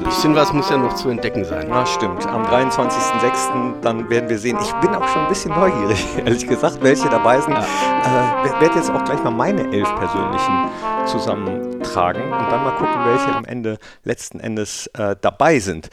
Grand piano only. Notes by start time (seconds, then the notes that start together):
Already playing: E3 E4 G4
0.18 F3 F4 F5
0.34 F3 F4 F5
0.67 G#3 G#4 C5
0.84 F3 F4 F5
1.17 B3 B4 D5
1.34 B3 B4 D5
1.51 D#3 D#4 D#5
1.84 G3 G4 A#4
2.18 D#3 D#4 D#5
2.34 D#3 D#4 D#5
2.51 G3 G4 A#4
2.84 D#3 D#4 D#5
3.00 D#3 D#4 D#5
3.33 G3 G4 A#4
3.49 D3 D4 D5
3.82 F3 F4 G#4
3.99 F3 F4 G#4
4.15 D#3 D#4 D#5
4.49 G3 G4 A#4
4.82 G3 G4 A#4
5.15 D#3 D#4 D#5
5.31 G3 G4 A#4
5.64 B2 B3 B4
5.98 D3 D4 F4
6.15 B2 B3 B4
6.48 D3 D4 F4
6.81 C3 C4 C5
7.14 D#3 D#4 G4
7.47 D#3 D#4 G4
7.81 C3 C4 C5
7.97 D#3 D4 G4
8.30 C3 C4 C5
8.64 E3 E4 G4
8.81 C3 C4 C5
9.14 E3 E4 G4
9.47 C3 C4 C5
9.81 D#3 D#4 F4
10.14 D#3 D#4 F4
10.47 C3 C4 C5
10.63 F3 D#4 F4
10.96 C3 C4 C5
11.30 F3 F4 A4
11.46 B2 B3 B4
11.80 D#3 D#4 F4
12.14 C3 C4 C5
12.47 D#3 D#4 G4
12.80 F3 F4 G4
13.13 C#3 C#4 C#5
13.30 F3 F4 G4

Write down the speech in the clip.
Ein bisschen was muss ja noch zu entdecken sein. Ja, stimmt. Am 23.06. dann werden wir sehen. Ich bin auch schon ein bisschen neugierig, ehrlich gesagt, welche dabei sind. Ja. Äh, werde jetzt auch gleich mal meine elf persönlichen zusammentragen und dann mal gucken, welche am Ende letzten Endes äh, dabei sind.